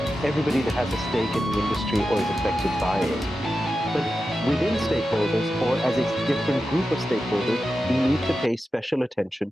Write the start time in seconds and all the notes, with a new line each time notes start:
0.07 C#1 C#2 G#2 C#3, kick, crash
0.47 D1 D2 A2 D3, snare, crash
0.68 F#1 F#2 C#3 F#3, kick
0.88 C#1 C#2 G#2 C#3, kick
0.93 B5, crash
1.14 B5
1.31 C#1 C#2 G#2 C#6, snare, crash
1.51 D1 D2 A2 D3 C#6, kick
1.74 C#1 C#2 G#2 B5, kick, crash
1.95 G#1 G#2 D#3 G#3, kick
2.00 G#5
2.16 C#1 C#2 G#2 C#3, snare, crash
2.22 G#5
2.37 E1 E2 B2 E3, kick
2.57 D1 D2 A2 D3, kick, crash
2.80 C#1 C#2 G#2 C#3, kick
3.01 D1 D2 A2 D3, snare, crash
3.20 F#1 F#2 C#3 F#3, kick
3.43 A1 A2 E3 A3 E5 A5
3.50 A2 E3
3.57 A2 E3
3.64 A2 E3 A3 E5 G#5
3.73 A2 E3
3.81 A1 A2 E3
3.86 A2 E3 A3 C#5 F#5
3.95 A2 E3
4.03 A2 E3 A3
4.10 A2 E3
4.19 A2 E3
4.26 A1 A2 E3 A3 C#5
4.32 A2 E3 E5
4.41 A2 E3
4.48 E2 A2 E3 A3 B4 D#5
4.57 A2 E3
4.63 A2 E3
4.69 E1 A2 E3 A3 A4
4.74 C#5
4.79 A2 E3
4.85 A2 E3
4.92 A2 E3 A3
5.02 A2 E3
5.10 A1 A2 E3 A3 E4
5.16 A2 E3 B4
5.25 A2 E3
5.32 A2 E3 A3
5.40 A2 E3
5.49 A2 E3
5.53 A1 A2 E3 A3
5.63 A2 E3
5.72 A2 E3 A4
5.76 A2 E3 A3 C#5
5.87 A2 E3
5.94 A1 A2 E3 A3
6.02 A2 E3
6.09 A2 E3
6.17 A1 A2 E3 A3
6.25 A2 E3
6.33 A1 A2 E3
6.38 A2 E3 A3
6.47 A2 E3
6.55 A2 E3
6.59 C#2 A3
6.63 A2 E3
6.70 A2 E3
6.78 B1 B2 F#3 B3
6.86 B2 F#3
6.93 B2 F#3
7.00 B2 F#3 B3
7.08 B2 F#3
7.16 B2 F#3
7.21 B1 B2 B3
7.25 F#3
7.31 B2 F#3
7.39 B2 F#3 G#4 B4
7.44 B2 F#3 B3
7.53 B2 F#3
7.60 B1 B2 F#3 B3 B4 D#5
7.69 B2 F#3
7.77 B2 F#3
7.84 F#2 B2 F#3 B3
7.92 B2 F#3
7.99 B2 F#3
8.06 F#1 B2 F#3 B3
8.14 B2 F#3
8.22 B2 F#3 C#5 E5
8.28 B2 F#3 B3
8.36 B2 F#3
8.43 D#5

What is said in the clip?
everybody that has a stake in the industry or is affected by it. But within stakeholders or as a different group of stakeholders, we need to pay special attention